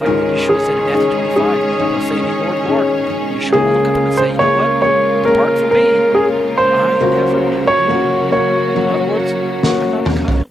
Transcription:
<<
  \new Staff \with { instrumentName = "Grand piano" } { \time 4/4 \key des \major \tempo 4 = 69 bes'8 aes'4 aes'4. r4 | aes'8. c''16 des''8 des''8 bes'8 bes'8 aes'8 c''8~ | c''8. des''8. des''2 r8 | }
  \new Staff \with { instrumentName = "Steel-string acoustic guitar" } { \time 4/4 \key des \major <des aes'>4 <des' ees' aes'>8 des'8 aes8 ees'4 des'8 | <des bes'>4 <des' f' bes'>8 des'8 aes8 f'4 des'8 | <des bes'>4 <des' ges' bes'>8 des'8 ges8 ges'4 des'8 | }
  \new Staff \with { instrumentName = "Upright piano" } { \time 4/4 \key des \major <des' ees' aes'>4 <des' ees' aes'>8 <des' ees' aes'>8 <des' ees' aes'>4 <des' ees' aes'>4 | <bes des' aes'>4 <bes des' aes'>8 <bes des' aes'>8 <bes des' aes'>4 <bes des' bes'>4 | <bes des' ges'>4 <bes des' ges'>8 <bes des' ges'>8 <bes des' ges'>4 <bes des' ges'>4 | }
  \new Staff \with { instrumentName = "Upright piano" } { \clef bass \time 4/4 \key des \major <des, aes,>1 | <des, des>1 | <des, des>1 | }
  \new Staff \with { instrumentName = "String section" } { \time 4/4 \key des \major << { <ees des' des''>1 | <des bes bes'>1~ | <des bes bes'>1 | } \\ { <aes aes'>1 | <aes f'>1 | <ges ges'>1 | } >> }
  \new DrumStaff \with { instrumentName = "Drums" } \drummode { \time 4/4 r4 r4 r4 r4 | r4 r4 r4 r4 | r4 r4 r4 sn8 toml16 tomfh16 | }
>>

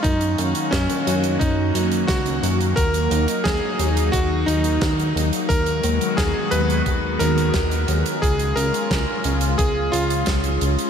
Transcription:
<<
  \new Staff \with { instrumentName = "Electric grand piano" } { \time 4/4 \key ees \minor \tempo 4 = 88 ees'4 des'4 ees'4 ges'8. r16 | bes'4 aes'4 ges'8 ees'4 r8 | bes'4 aes'8 ces''4 bes'4. | aes'8 bes'4. aes'8 f'4 r8 | }
  \new Staff \with { instrumentName = "Analog synth pad" } { \time 4/4 \key ees \minor << { <ees ges des' ges'>1 | ees'1 | <ees ges ces' ges'>1 | <des' f'>1 | } \\ { bes1 | ges1 | aes1~ | aes1 | } >> }
  \new Staff \with { instrumentName = "Analog synth bass" } { \clef bass \time 4/4 \key ees \minor ges,8 ges,8 ges,8 ges,8 ges,8 ges,8 des,8 ges,8 | ees,8 ees,8 ees,8 ees,8 ees,8 ees,8 ees,8 ees,8 | ees,8 ees,8 ees,8 ees,8 ees,8 ees,8 ees,8 ees,8 | des,8 des,8 des,8 des,8 des,8 des,8 des,8 des,8 | }
  \new DrumStaff \with { instrumentName = "Drums" } \drummode { \time 4/4 <hh bd>16 hh16 hh16 hh16 <hh bd sn>16 hh16 hh16 hh16 <hh bd>8 hh16 hh16 <hh bd sn>16 hh16 hh16 hh16 | <hh bd>16 hh16 hh16 hh16 <hh bd sn>8 hh16 hh16 <hh bd>8 hh16 hh16 <hh bd sn>16 hh16 hh16 hh16 | <hh bd>16 hh16 hh16 hh16 <hh bd sn>8 hh16 hh16 <hh bd>8 hh16 hh16 <hh bd sn>16 hh16 hh16 hh16 | <hh bd>16 hh16 hh16 hh16 <hh bd sn>8 hh16 hh16 <hh bd>8 hh16 hh16 <hh bd sn>16 hh16 hh16 hh16 | }
>>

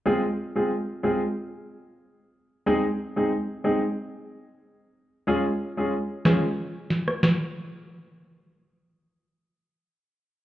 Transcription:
<<
  \new Staff \with { instrumentName = "Grand piano" } { \time 4/4 \key f \minor \tempo 4 = 92 <aes c' f' aes'>16 r8 <aes c' f' aes'>16 r8 <aes c' f' aes'>16 r2 r16 | <aes c' ees' aes'>16 r8 <aes c' ees' aes'>16 r8 <aes c' ees' aes'>16 r2 r16 | <aes des' f' aes'>16 r8 <aes des' f' aes'>16 r8 <aes des' f' aes'>16 r2 r16 | r1 | }
  \new DrumStaff \with { instrumentName = "Drums" } \drummode { \time 4/4 r4 r4 r4 r4 | r4 r4 r4 r4 | r4 r8 <ss sn>8 r8 sn16 ss16 <ss sn>4 | r4 r4 r4 r4 | }
>>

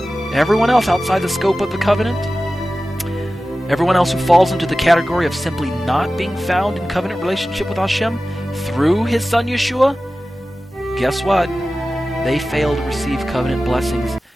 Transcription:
<<
  \new Staff \with { instrumentName = "Violin section" } { \time 4/4 \key c \major \tempo 4 = 70 d'''4. c'''8 b''2 | r8 e''4 c'''8 b''8 a''8 g''8 f''8 | e''4 d''2 r4 | e''4 a''8 g''4. f''4 | }
  \new Staff \with { instrumentName = "Violin section" } { \time 4/4 \key c \major b'8 a'8 b'8 c''8 d''8 e''8 d''8 b'8 | c''4 c''8 e''8 d''4 c''4 | b'2.~ b'8 r8 | r8 <e'' g''>4 <e'' g''>8 <d'' f''>8 <d'' f''>4 <d'' f''>8 | }
  \new Staff \with { instrumentName = "Viola section" } { \time 4/4 \key c \major << { f'4 a'4 g'4 g'4 | g'2 a'2 | b'4 b'2~ b'8. r16 | r8 e'4 e'8 f'8 f'4 f'8 | } \\ { f'8 g'8 f'4 e'8 d'8 e'4 | e'2 d'2 | d'4 d'2~ d'8. r16 | r8 e4 e8 a8 a4 a8 | } >> }
  \new Staff \with { instrumentName = "Cello section" } { \time 4/4 \key c \major d,4 f,4 g,2 | c2 f,2 | g,2.~ g,8. r16 | g'8. f'16 e'4 a'8 g'8 f'8. e'16 | }
  \new Staff \with { instrumentName = "Double bass section" } { \clef bass \time 4/4 \key c \major d,4 f,,4 g,,2 | c,2 f,,2 | g,,2.~ g,,8. r16 | c,4 c,4 c,4 c,4 | }
>>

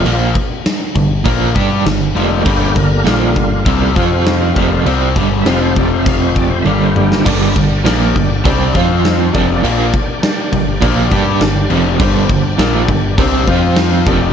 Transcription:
<<
  \new Staff \with { instrumentName = "Honky-tonk piano" } { \time 4/4 \key g \minor \tempo 4 = 100 r1 | r1 | r1 | <d' g' bes' d''>4 <d' g' bes' d''>4 <d' g' bes' d''>8 <c' f' c'' f''>4 <d' g' bes' d''>8~ |
<d' g' bes' d''>8 r8 <d' g' bes' d''>4 <d' g' bes' d''>4 <d' g' bes' d''>4 | <d' g' bes' c''>4 <d' g' bes' d''>4 <d' g' bes' c''>8 <c' f' c'' f''>4 <d' g' bes' d''>8 | }
  \new Staff \with { instrumentName = "Tonewheel organ" } { \time 4/4 \key g \minor f'8 r2. r8 | g'8 bes'8 f'4. f'4.~ | f'8 r8 <e'' f''>16 c''16 d''16 c''16 <e'' f''>16 c''16 d''16 c''16 <e'' f''>16 c''16 <bes g'>8 | <bes d' g' d''>2~ <bes d' g' d''>8 <c' f' c''>4 <bes d' g' d''>8~ |
<bes d' g' d''>2.~ \tuplet 3/2 { <bes d' g' d''>8. <b ees' aes' ees''>8 <bes d' g' d''>16~ } | <bes d' g' d''>2~ <bes d' g' d''>8 <c' f' c''>4 <bes d' g' d''>8 | }
  \new Staff \with { instrumentName = "Tonewheel organ" } { \clef bass \time 4/4 \key g \minor <d g bes>8 r2. <d g bes>8~ | <d g bes>2 <d g bes>8 <c f c'>4 <d g bes>8 | r4 <c f c'>8 r4. <d g bes>8 r8 | r1 |
r1 | r1 | }
  \new Staff \with { instrumentName = "Overdriven electric guitar" } { \clef bass \time 4/4 \key g \minor <bes, f bes>8 r4 <g, d>8 <bes, f bes>8 <g d' g'>8 <g, d>8 <f, c f>8 | <g, d g>8 <g, d>8 <bes, f bes>8 <g, d>8 <c g c'>8 <f c' f'>4 <f, c f>8 | <c g c'>8 <g, d g>8 <f, c f>2 <g, d g>4 | <g, d g>8 <g, d>8 <bes, f bes>8 <g, d>8 <c g c'>8 <f c' f'>4 <f, c f>8 |
<bes, f bes>8 r4 <g, d>8 <bes, f bes>8 <g d' g'>8 <g, d>8 <f, c f>8 | <g, d g>8 <g, d>8 <bes, f bes>8 <g, d>8 <c g c'>8 <f c' f'>4 <f, c f>8 | }
  \new Staff \with { instrumentName = "Overdriven electric guitar" } { \clef bass \time 4/4 \key g \minor <bes, f bes>8 r4 <g, d>8 <bes, f bes>8 <g d' g'>8 <g, d>8 <f, c f>8 | <g, d g>8 <g, d>8 <bes, f bes>8 <g, d>8 <c g c'>8 <f c' f'>4 <f, c f>8 | <c g c'>8 <g, d g>8 <f, c f>2 <g, d g>4 | <g, d g>8 <g, d>8 <bes, f bes>8 <g, d>8 <c g c'>8 <f c' f'>4 <f, c f>8 |
<bes, f bes>8 r4 <g, d>8 <bes, f bes>8 <g d' g'>8 <g, d>8 <f, c f>8 | <g, d g>8 <g, d>8 <bes, f bes>8 <g, d>8 <c g c'>8 <f c' f'>4 <f, c f>8 | }
  \new Staff \with { instrumentName = "Picked electric bass" } { \clef bass \time 4/4 \key g \minor bes,,8 r4 g,,8 bes,,8 g,8 g,,8 f,,8 | g,,8 g,,8 bes,,8 g,,8 c,8 f,4 f,,8 | c,8 g,,8 f,,2 g,,4 | g,,8 g,,8 bes,,8 g,,8 c,8 f,4 f,,8 |
bes,,8 r4 g,,8 bes,,8 g,8 g,,8 f,,8 | g,,8 g,,8 bes,,8 g,,8 c,8 f,4 f,,8 | }
  \new DrumStaff \with { instrumentName = "Drums" } \drummode { \time 4/4 cymc8 <cymc bd>8 <cymc sn>8 <cymc bd>8 <cymc bd>8 <cymc bd>8 <cymc sn>8 cymc8 | <cymc bd>8 <cymc bd>8 <cymc sn>8 <cymc bd>8 <cymc bd>8 <cymc bd>8 <cymc sn>8 <cymc bd>8 | cymc8 <cymc bd>8 <cymc sn>8 <cymc bd>8 <cymc bd>8 <cymc bd>8 tommh8 toml16 sn16 | <cymc bd>8 <cymc bd>8 <cymc sn>8 <cymc bd>8 <cymc bd>8 <cymc bd>8 <cymc sn>8 <cymc bd>8 |
cymc8 <cymc bd>8 <cymc sn>8 <cymc bd>8 <cymc bd>8 <cymc bd>8 <cymc sn>8 cymc8 | <cymc bd>8 <cymc bd>8 <cymc sn>8 <cymc bd>8 <cymc bd>8 <cymc bd>8 <cymc sn>8 <cymc bd>8 | }
>>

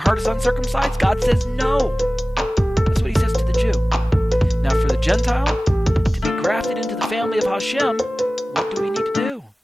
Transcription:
<<
  \new Staff \with { instrumentName = "Felt piano" } { \time 4/4 \key a \minor \tempo 4 = 155 a'8 c''8 b'4. a'8 b'4 | a'8 c''8 b'4 a'8 g'8 a'8 r8 | a'8 c''8 b'4. a'8 b'4 | a'8 c''8 b'4 a'8 g'8 a'8 r8 |
a'8 c''8 b'4. a'8 b'4 | a'8 c''8 b'4 a'8 g'8 a'8 r8 | }
  \new Staff \with { instrumentName = "Harp" } { \time 4/4 \key a \minor r1 | r1 | r1 | r1 |
<a d' f' a'>1~ | <a d' f' a'>2.~ <a d' f' a'>8 <a d' f' a'>8 | }
  \new Staff \with { instrumentName = "808-style bass" } { \clef bass \time 4/4 \key a \minor d,,2~ d,,8 d,,8. d,,8.~ | d,,2~ d,,16 r16 d,,8 d,,16 d,,16 d,,8 | a,,2~ a,,8 a,,8. a,,8.~ | a,,2~ a,,16 r16 a,,8 a,,16 a,,16 d,,8 |
r1 | r1 | }
  \new DrumStaff \with { instrumentName = "Drums" } \drummode { \time 4/4 <hh bd>8 hh8 hh8 hh8 <hc hh>8 bd8 hh16 bd16 hh8 | hh8 hh8 hh8 hh8 <hc hh>8 <hh bd>8 <hh bd>16 bd16 <hh bd>8 | <hh bd>8 hh8 hh8 hh8 <hc hh>8 bd8 hh16 bd16 hh8 | hh8 hh8 hh32 hh32 hh32 hh32 hh8 <hc hh>8 <hh bd>8 <hh bd>16 bd16 <hho bd>8 |
hh8 hh8 hh8 hh8 <hc hh>4 hh8 hh8 | hh8 hh8 hh8 hh8 <hc hh>8 hh8 hh8 hh8 | }
>>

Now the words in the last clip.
heart is uncircumcised? God says no. That's what he says to the Jew. Now, for the Gentile, to be grafted into the family of Hashem, what do we need to do?